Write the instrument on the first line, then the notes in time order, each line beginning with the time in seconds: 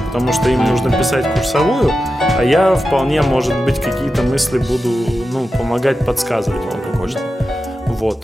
grand piano
Already playing: E3 E4 G5 B5
0.27 E3 E5 A5
0.59 E4 E5 G5
0.92 E3 C#5 F#5
1.24 E4 C#5 E5
1.56 D3 F#5 B5
1.88 D4 F#5 A5
2.20 E3 C#5 F#5
2.52 E4 C#5 E5
2.85 F3 F5 G#5
3.17 F4 C#5 F5
3.50 F3 G#4 C#5
3.84 F4 B4 D#5
4.17 F#3 B4 D5
4.52 F#4
4.85 F#3
5.20 F#4
5.52 B3 B4 E5
5.69 F#4
5.85 D4 B4 D5
6.02 F#4
6.17 B3 G4 B4
6.35 E4
6.50 C#4 F#4 A4
6.67 E4 G4 B4
6.82 A#3 F#4 A#4
7.00 F#4
7.16 C#4 A#4 C#5
7.33 F#4
7.48 A#3 C#5 F#5
7.65 C#4
7.82 F#4
7.98 C#4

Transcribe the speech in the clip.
потому что им нужно писать курсовую, а я вполне, может быть, какие-то мысли буду, ну, помогать подсказывать. О, прикольно. Вот,